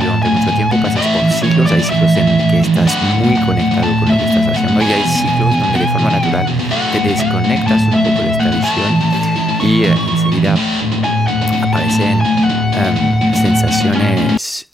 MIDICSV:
0, 0, Header, 1, 3, 480
1, 0, Start_track
1, 0, Tempo, 480000
1, 955, Time_signature, 4, 2, 24, 8
1, 14375, End_track
2, 0, Start_track
2, 0, Title_t, "Lead electric guitar"
2, 0, Program_c, 0, 29
2, 16, Note_on_c, 0, 81, 91
2, 221, Note_off_c, 0, 81, 0
2, 225, Note_on_c, 0, 80, 109
2, 676, Note_off_c, 0, 80, 0
2, 718, Note_on_c, 0, 78, 91
2, 940, Note_off_c, 0, 78, 0
2, 962, Note_on_c, 0, 76, 105
2, 1422, Note_off_c, 0, 76, 0
2, 1426, Note_on_c, 0, 73, 78
2, 1658, Note_off_c, 0, 73, 0
2, 1662, Note_on_c, 0, 74, 91
2, 1897, Note_off_c, 0, 74, 0
2, 1901, Note_on_c, 0, 76, 79
2, 2586, Note_off_c, 0, 76, 0
2, 2877, Note_on_c, 0, 78, 91
2, 3365, Note_off_c, 0, 78, 0
2, 3377, Note_on_c, 0, 78, 90
2, 3832, Note_off_c, 0, 78, 0
2, 3836, Note_on_c, 0, 81, 94
2, 4056, Note_off_c, 0, 81, 0
2, 4097, Note_on_c, 0, 76, 96
2, 4563, Note_on_c, 0, 78, 101
2, 4577, Note_off_c, 0, 76, 0
2, 4780, Note_off_c, 0, 78, 0
2, 4809, Note_on_c, 0, 80, 111
2, 5750, Note_off_c, 0, 80, 0
2, 5762, Note_on_c, 0, 80, 86
2, 6262, Note_off_c, 0, 80, 0
2, 6262, Note_on_c, 0, 78, 86
2, 6435, Note_off_c, 0, 78, 0
2, 6716, Note_on_c, 0, 78, 79
2, 7190, Note_off_c, 0, 78, 0
2, 7202, Note_on_c, 0, 78, 80
2, 7665, Note_off_c, 0, 78, 0
2, 7669, Note_on_c, 0, 81, 94
2, 7893, Note_off_c, 0, 81, 0
2, 7939, Note_on_c, 0, 76, 97
2, 8395, Note_on_c, 0, 78, 85
2, 8419, Note_off_c, 0, 76, 0
2, 8633, Note_off_c, 0, 78, 0
2, 8637, Note_on_c, 0, 81, 104
2, 9599, Note_on_c, 0, 85, 92
2, 9624, Note_off_c, 0, 81, 0
2, 10277, Note_off_c, 0, 85, 0
2, 11040, Note_on_c, 0, 80, 91
2, 11267, Note_off_c, 0, 80, 0
2, 11271, Note_on_c, 0, 78, 88
2, 11720, Note_off_c, 0, 78, 0
2, 11735, Note_on_c, 0, 81, 115
2, 12191, Note_off_c, 0, 81, 0
2, 12210, Note_on_c, 0, 80, 101
2, 12438, Note_off_c, 0, 80, 0
2, 12442, Note_on_c, 0, 78, 89
2, 13860, Note_off_c, 0, 78, 0
2, 13952, Note_on_c, 0, 61, 79
2, 14375, Note_off_c, 0, 61, 0
2, 14375, End_track
3, 0, Start_track
3, 0, Title_t, "Distorted electric guitar"
3, 0, Program_c, 1, 30
3, 3, Note_on_c, 1, 45, 93
3, 5, Note_on_c, 1, 38, 79
3, 216, Note_off_c, 1, 45, 0
3, 217, Note_off_c, 1, 38, 0
3, 252, Note_on_c, 1, 45, 75
3, 253, Note_on_c, 1, 38, 66
3, 352, Note_off_c, 1, 45, 0
3, 354, Note_off_c, 1, 38, 0
3, 364, Note_on_c, 1, 45, 96
3, 366, Note_on_c, 1, 38, 75
3, 463, Note_off_c, 1, 38, 0
3, 469, Note_off_c, 1, 45, 0
3, 475, Note_on_c, 1, 38, 86
3, 481, Note_on_c, 1, 45, 90
3, 691, Note_off_c, 1, 38, 0
3, 694, Note_off_c, 1, 45, 0
3, 719, Note_on_c, 1, 38, 76
3, 719, Note_on_c, 1, 45, 85
3, 834, Note_off_c, 1, 45, 0
3, 837, Note_off_c, 1, 38, 0
3, 846, Note_on_c, 1, 45, 78
3, 849, Note_on_c, 1, 38, 78
3, 945, Note_off_c, 1, 45, 0
3, 953, Note_off_c, 1, 38, 0
3, 957, Note_on_c, 1, 45, 94
3, 963, Note_on_c, 1, 52, 103
3, 967, Note_on_c, 1, 57, 104
3, 1175, Note_off_c, 1, 52, 0
3, 1181, Note_off_c, 1, 45, 0
3, 1186, Note_off_c, 1, 57, 0
3, 1187, Note_on_c, 1, 52, 94
3, 1192, Note_on_c, 1, 45, 72
3, 1299, Note_off_c, 1, 52, 0
3, 1302, Note_off_c, 1, 45, 0
3, 1311, Note_on_c, 1, 52, 76
3, 1314, Note_on_c, 1, 45, 61
3, 1430, Note_off_c, 1, 45, 0
3, 1432, Note_off_c, 1, 52, 0
3, 1442, Note_on_c, 1, 45, 82
3, 1446, Note_on_c, 1, 52, 105
3, 1653, Note_off_c, 1, 45, 0
3, 1655, Note_off_c, 1, 52, 0
3, 1677, Note_on_c, 1, 52, 90
3, 1682, Note_on_c, 1, 45, 72
3, 1781, Note_off_c, 1, 52, 0
3, 1782, Note_off_c, 1, 45, 0
3, 1793, Note_on_c, 1, 52, 94
3, 1794, Note_on_c, 1, 45, 60
3, 1904, Note_off_c, 1, 45, 0
3, 1907, Note_off_c, 1, 52, 0
3, 1916, Note_on_c, 1, 45, 77
3, 1919, Note_on_c, 1, 52, 81
3, 2130, Note_off_c, 1, 45, 0
3, 2132, Note_off_c, 1, 52, 0
3, 2154, Note_on_c, 1, 52, 77
3, 2155, Note_on_c, 1, 45, 67
3, 2261, Note_off_c, 1, 52, 0
3, 2262, Note_off_c, 1, 45, 0
3, 2273, Note_on_c, 1, 52, 88
3, 2274, Note_on_c, 1, 45, 76
3, 2384, Note_off_c, 1, 45, 0
3, 2389, Note_off_c, 1, 52, 0
3, 2396, Note_on_c, 1, 45, 86
3, 2401, Note_on_c, 1, 52, 83
3, 2610, Note_off_c, 1, 45, 0
3, 2612, Note_off_c, 1, 52, 0
3, 2634, Note_on_c, 1, 52, 88
3, 2635, Note_on_c, 1, 45, 71
3, 2747, Note_off_c, 1, 52, 0
3, 2748, Note_off_c, 1, 45, 0
3, 2759, Note_on_c, 1, 52, 99
3, 2760, Note_on_c, 1, 45, 80
3, 2865, Note_off_c, 1, 45, 0
3, 2871, Note_on_c, 1, 38, 108
3, 2873, Note_off_c, 1, 52, 0
3, 2877, Note_on_c, 1, 45, 95
3, 2888, Note_on_c, 1, 50, 107
3, 3096, Note_off_c, 1, 38, 0
3, 3099, Note_off_c, 1, 45, 0
3, 3105, Note_off_c, 1, 50, 0
3, 3117, Note_on_c, 1, 45, 78
3, 3119, Note_on_c, 1, 38, 66
3, 3222, Note_off_c, 1, 45, 0
3, 3227, Note_off_c, 1, 38, 0
3, 3234, Note_on_c, 1, 45, 86
3, 3239, Note_on_c, 1, 38, 70
3, 3339, Note_off_c, 1, 38, 0
3, 3343, Note_off_c, 1, 45, 0
3, 3351, Note_on_c, 1, 38, 90
3, 3355, Note_on_c, 1, 45, 85
3, 3566, Note_off_c, 1, 38, 0
3, 3568, Note_off_c, 1, 45, 0
3, 3592, Note_on_c, 1, 45, 85
3, 3597, Note_on_c, 1, 38, 69
3, 3698, Note_off_c, 1, 45, 0
3, 3704, Note_off_c, 1, 38, 0
3, 3710, Note_on_c, 1, 45, 89
3, 3716, Note_on_c, 1, 38, 67
3, 3814, Note_off_c, 1, 38, 0
3, 3818, Note_off_c, 1, 45, 0
3, 3826, Note_on_c, 1, 38, 77
3, 3830, Note_on_c, 1, 45, 97
3, 4043, Note_off_c, 1, 38, 0
3, 4045, Note_off_c, 1, 45, 0
3, 4066, Note_on_c, 1, 38, 67
3, 4066, Note_on_c, 1, 45, 86
3, 4178, Note_off_c, 1, 45, 0
3, 4180, Note_off_c, 1, 38, 0
3, 4190, Note_on_c, 1, 45, 86
3, 4191, Note_on_c, 1, 38, 74
3, 4291, Note_off_c, 1, 38, 0
3, 4295, Note_off_c, 1, 45, 0
3, 4303, Note_on_c, 1, 38, 76
3, 4307, Note_on_c, 1, 45, 94
3, 4522, Note_off_c, 1, 38, 0
3, 4524, Note_off_c, 1, 45, 0
3, 4545, Note_on_c, 1, 45, 83
3, 4552, Note_on_c, 1, 38, 69
3, 4667, Note_off_c, 1, 45, 0
3, 4671, Note_off_c, 1, 38, 0
3, 4680, Note_on_c, 1, 45, 78
3, 4688, Note_on_c, 1, 38, 64
3, 4794, Note_off_c, 1, 45, 0
3, 4796, Note_off_c, 1, 38, 0
3, 4800, Note_on_c, 1, 40, 98
3, 4807, Note_on_c, 1, 47, 111
3, 4813, Note_on_c, 1, 52, 97
3, 5020, Note_off_c, 1, 40, 0
3, 5023, Note_off_c, 1, 47, 0
3, 5026, Note_off_c, 1, 52, 0
3, 5036, Note_on_c, 1, 47, 92
3, 5042, Note_on_c, 1, 40, 78
3, 5135, Note_off_c, 1, 47, 0
3, 5143, Note_off_c, 1, 40, 0
3, 5147, Note_on_c, 1, 47, 71
3, 5155, Note_on_c, 1, 40, 63
3, 5262, Note_off_c, 1, 40, 0
3, 5268, Note_off_c, 1, 47, 0
3, 5274, Note_on_c, 1, 40, 81
3, 5281, Note_on_c, 1, 47, 100
3, 5487, Note_off_c, 1, 40, 0
3, 5491, Note_off_c, 1, 47, 0
3, 5514, Note_on_c, 1, 47, 85
3, 5515, Note_on_c, 1, 40, 72
3, 5621, Note_off_c, 1, 47, 0
3, 5625, Note_off_c, 1, 40, 0
3, 5633, Note_on_c, 1, 47, 76
3, 5637, Note_on_c, 1, 40, 69
3, 5735, Note_off_c, 1, 40, 0
3, 5735, Note_off_c, 1, 47, 0
3, 5747, Note_on_c, 1, 40, 75
3, 5747, Note_on_c, 1, 47, 84
3, 5964, Note_off_c, 1, 40, 0
3, 5964, Note_off_c, 1, 47, 0
3, 5985, Note_on_c, 1, 47, 83
3, 5991, Note_on_c, 1, 40, 73
3, 6089, Note_off_c, 1, 47, 0
3, 6096, Note_off_c, 1, 40, 0
3, 6101, Note_on_c, 1, 47, 98
3, 6108, Note_on_c, 1, 40, 69
3, 6215, Note_off_c, 1, 40, 0
3, 6222, Note_off_c, 1, 47, 0
3, 6227, Note_on_c, 1, 40, 80
3, 6234, Note_on_c, 1, 47, 84
3, 6444, Note_off_c, 1, 40, 0
3, 6448, Note_off_c, 1, 47, 0
3, 6471, Note_on_c, 1, 47, 84
3, 6478, Note_on_c, 1, 40, 68
3, 6578, Note_off_c, 1, 47, 0
3, 6582, Note_off_c, 1, 40, 0
3, 6590, Note_on_c, 1, 47, 84
3, 6594, Note_on_c, 1, 40, 59
3, 6704, Note_off_c, 1, 40, 0
3, 6708, Note_on_c, 1, 38, 90
3, 6710, Note_off_c, 1, 47, 0
3, 6716, Note_on_c, 1, 45, 97
3, 6724, Note_on_c, 1, 50, 107
3, 6934, Note_off_c, 1, 38, 0
3, 6938, Note_off_c, 1, 45, 0
3, 6942, Note_off_c, 1, 50, 0
3, 6963, Note_on_c, 1, 45, 76
3, 6965, Note_on_c, 1, 38, 64
3, 7068, Note_off_c, 1, 45, 0
3, 7071, Note_off_c, 1, 38, 0
3, 7080, Note_on_c, 1, 45, 81
3, 7083, Note_on_c, 1, 38, 69
3, 7183, Note_off_c, 1, 38, 0
3, 7189, Note_off_c, 1, 45, 0
3, 7195, Note_on_c, 1, 38, 89
3, 7201, Note_on_c, 1, 45, 82
3, 7408, Note_off_c, 1, 38, 0
3, 7411, Note_off_c, 1, 45, 0
3, 7441, Note_on_c, 1, 45, 80
3, 7446, Note_on_c, 1, 38, 63
3, 7547, Note_off_c, 1, 45, 0
3, 7550, Note_off_c, 1, 38, 0
3, 7559, Note_on_c, 1, 45, 83
3, 7562, Note_on_c, 1, 38, 60
3, 7665, Note_off_c, 1, 38, 0
3, 7674, Note_off_c, 1, 45, 0
3, 7677, Note_on_c, 1, 38, 85
3, 7686, Note_on_c, 1, 45, 78
3, 7890, Note_off_c, 1, 38, 0
3, 7894, Note_off_c, 1, 45, 0
3, 7921, Note_on_c, 1, 38, 60
3, 7921, Note_on_c, 1, 45, 70
3, 8036, Note_off_c, 1, 38, 0
3, 8036, Note_off_c, 1, 45, 0
3, 8049, Note_on_c, 1, 45, 88
3, 8050, Note_on_c, 1, 38, 69
3, 8149, Note_off_c, 1, 38, 0
3, 8151, Note_off_c, 1, 45, 0
3, 8162, Note_on_c, 1, 38, 84
3, 8164, Note_on_c, 1, 45, 85
3, 8372, Note_off_c, 1, 38, 0
3, 8373, Note_off_c, 1, 45, 0
3, 8403, Note_on_c, 1, 45, 88
3, 8407, Note_on_c, 1, 38, 70
3, 8509, Note_off_c, 1, 45, 0
3, 8512, Note_off_c, 1, 38, 0
3, 8521, Note_on_c, 1, 45, 83
3, 8524, Note_on_c, 1, 38, 71
3, 8626, Note_off_c, 1, 45, 0
3, 8634, Note_off_c, 1, 38, 0
3, 8638, Note_on_c, 1, 45, 89
3, 8650, Note_on_c, 1, 52, 98
3, 8655, Note_on_c, 1, 57, 113
3, 8860, Note_off_c, 1, 45, 0
3, 8867, Note_off_c, 1, 52, 0
3, 8869, Note_off_c, 1, 57, 0
3, 8877, Note_on_c, 1, 52, 82
3, 8884, Note_on_c, 1, 45, 64
3, 8995, Note_off_c, 1, 52, 0
3, 8998, Note_off_c, 1, 45, 0
3, 9006, Note_on_c, 1, 52, 85
3, 9009, Note_on_c, 1, 45, 69
3, 9112, Note_off_c, 1, 45, 0
3, 9115, Note_off_c, 1, 52, 0
3, 9124, Note_on_c, 1, 45, 87
3, 9126, Note_on_c, 1, 52, 80
3, 9334, Note_off_c, 1, 45, 0
3, 9336, Note_off_c, 1, 52, 0
3, 9356, Note_on_c, 1, 52, 92
3, 9359, Note_on_c, 1, 45, 67
3, 9471, Note_off_c, 1, 52, 0
3, 9473, Note_off_c, 1, 45, 0
3, 9483, Note_on_c, 1, 52, 84
3, 9485, Note_on_c, 1, 45, 54
3, 9588, Note_off_c, 1, 45, 0
3, 9593, Note_off_c, 1, 52, 0
3, 9600, Note_on_c, 1, 45, 78
3, 9605, Note_on_c, 1, 52, 90
3, 9813, Note_off_c, 1, 45, 0
3, 9815, Note_off_c, 1, 52, 0
3, 9840, Note_on_c, 1, 52, 78
3, 9844, Note_on_c, 1, 45, 70
3, 9948, Note_off_c, 1, 52, 0
3, 9954, Note_off_c, 1, 45, 0
3, 9960, Note_on_c, 1, 52, 88
3, 9966, Note_on_c, 1, 45, 75
3, 10064, Note_off_c, 1, 45, 0
3, 10064, Note_off_c, 1, 52, 0
3, 10076, Note_on_c, 1, 45, 79
3, 10076, Note_on_c, 1, 52, 86
3, 10291, Note_off_c, 1, 45, 0
3, 10291, Note_off_c, 1, 52, 0
3, 10318, Note_on_c, 1, 52, 85
3, 10320, Note_on_c, 1, 45, 65
3, 10431, Note_off_c, 1, 45, 0
3, 10431, Note_off_c, 1, 52, 0
3, 10443, Note_on_c, 1, 45, 78
3, 10443, Note_on_c, 1, 52, 79
3, 10549, Note_off_c, 1, 45, 0
3, 10556, Note_on_c, 1, 38, 99
3, 10557, Note_off_c, 1, 52, 0
3, 10561, Note_on_c, 1, 45, 109
3, 10568, Note_on_c, 1, 50, 108
3, 10781, Note_off_c, 1, 38, 0
3, 10783, Note_off_c, 1, 45, 0
3, 10787, Note_off_c, 1, 50, 0
3, 10800, Note_on_c, 1, 45, 83
3, 10808, Note_on_c, 1, 38, 72
3, 10908, Note_off_c, 1, 45, 0
3, 10914, Note_off_c, 1, 38, 0
3, 10920, Note_on_c, 1, 45, 86
3, 10926, Note_on_c, 1, 38, 75
3, 11029, Note_off_c, 1, 38, 0
3, 11031, Note_off_c, 1, 45, 0
3, 11041, Note_on_c, 1, 38, 72
3, 11043, Note_on_c, 1, 45, 103
3, 11254, Note_off_c, 1, 38, 0
3, 11255, Note_off_c, 1, 45, 0
3, 11281, Note_on_c, 1, 45, 94
3, 11289, Note_on_c, 1, 38, 64
3, 11398, Note_off_c, 1, 45, 0
3, 11402, Note_off_c, 1, 38, 0
3, 11414, Note_on_c, 1, 38, 60
3, 11416, Note_on_c, 1, 45, 78
3, 11517, Note_off_c, 1, 38, 0
3, 11523, Note_off_c, 1, 45, 0
3, 11529, Note_on_c, 1, 38, 76
3, 11535, Note_on_c, 1, 45, 95
3, 11738, Note_off_c, 1, 38, 0
3, 11741, Note_off_c, 1, 45, 0
3, 11770, Note_on_c, 1, 45, 81
3, 11772, Note_on_c, 1, 38, 60
3, 11880, Note_off_c, 1, 45, 0
3, 11884, Note_off_c, 1, 38, 0
3, 11892, Note_on_c, 1, 45, 97
3, 11899, Note_on_c, 1, 38, 70
3, 12004, Note_off_c, 1, 45, 0
3, 12007, Note_off_c, 1, 38, 0
3, 12018, Note_on_c, 1, 38, 75
3, 12021, Note_on_c, 1, 45, 80
3, 12223, Note_off_c, 1, 38, 0
3, 12224, Note_off_c, 1, 45, 0
3, 12251, Note_on_c, 1, 45, 84
3, 12252, Note_on_c, 1, 38, 69
3, 12364, Note_off_c, 1, 38, 0
3, 12364, Note_off_c, 1, 45, 0
3, 12374, Note_on_c, 1, 45, 91
3, 12379, Note_on_c, 1, 38, 77
3, 12484, Note_off_c, 1, 38, 0
3, 12485, Note_off_c, 1, 45, 0
3, 12496, Note_on_c, 1, 38, 81
3, 12498, Note_on_c, 1, 45, 90
3, 12702, Note_off_c, 1, 38, 0
3, 12703, Note_off_c, 1, 45, 0
3, 12725, Note_on_c, 1, 45, 95
3, 12733, Note_on_c, 1, 38, 71
3, 12834, Note_off_c, 1, 45, 0
3, 12836, Note_off_c, 1, 38, 0
3, 12846, Note_on_c, 1, 45, 87
3, 12848, Note_on_c, 1, 38, 71
3, 12949, Note_off_c, 1, 38, 0
3, 12956, Note_off_c, 1, 45, 0
3, 12961, Note_on_c, 1, 38, 88
3, 12968, Note_on_c, 1, 45, 95
3, 13175, Note_off_c, 1, 38, 0
3, 13178, Note_off_c, 1, 45, 0
3, 13211, Note_on_c, 1, 45, 73
3, 13217, Note_on_c, 1, 38, 68
3, 13320, Note_off_c, 1, 45, 0
3, 13321, Note_off_c, 1, 38, 0
3, 13332, Note_on_c, 1, 45, 79
3, 13333, Note_on_c, 1, 38, 65
3, 13441, Note_off_c, 1, 38, 0
3, 13444, Note_off_c, 1, 45, 0
3, 13453, Note_on_c, 1, 38, 78
3, 13461, Note_on_c, 1, 45, 86
3, 13661, Note_off_c, 1, 38, 0
3, 13665, Note_off_c, 1, 45, 0
3, 13681, Note_on_c, 1, 45, 92
3, 13689, Note_on_c, 1, 38, 74
3, 13795, Note_off_c, 1, 45, 0
3, 13796, Note_off_c, 1, 38, 0
3, 13806, Note_on_c, 1, 45, 93
3, 13808, Note_on_c, 1, 38, 70
3, 13922, Note_off_c, 1, 38, 0
3, 13922, Note_off_c, 1, 45, 0
3, 13932, Note_on_c, 1, 38, 79
3, 13933, Note_on_c, 1, 45, 84
3, 14140, Note_off_c, 1, 38, 0
3, 14141, Note_off_c, 1, 45, 0
3, 14172, Note_on_c, 1, 45, 95
3, 14179, Note_on_c, 1, 38, 64
3, 14279, Note_off_c, 1, 45, 0
3, 14288, Note_off_c, 1, 38, 0
3, 14291, Note_on_c, 1, 45, 78
3, 14300, Note_on_c, 1, 38, 76
3, 14375, Note_off_c, 1, 38, 0
3, 14375, Note_off_c, 1, 45, 0
3, 14375, End_track
0, 0, End_of_file